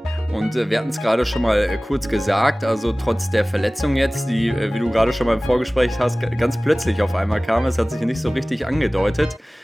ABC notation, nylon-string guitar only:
X:1
M:4/4
L:1/16
Q:1/4=128
K:Ebdor
V:1 name="Nylon-string guitar"
z [EGB] [EGB]2 z2 [EGB]2 z [EGB] [EGB] z [EGB] z [EGB]2 | z [DEA] [DEA]2 z2 [DEA]2 z [CEG] [CEG] z [CEG] z [CEG]2 | z [DFA] [DFA]2 z2 [DFA]2 z [DFB] [DFA] z [DFA] z [DFA]2 | z [=DFB] [DFB]2 z2 [DFB]2 z [DFB] [DFB] z [DFc] z [DFB]2 |
z [E=GB] [EGB]2 z2 [EGB]2 z [EGB] [EGB] z [EGB] z [EGc]2 |]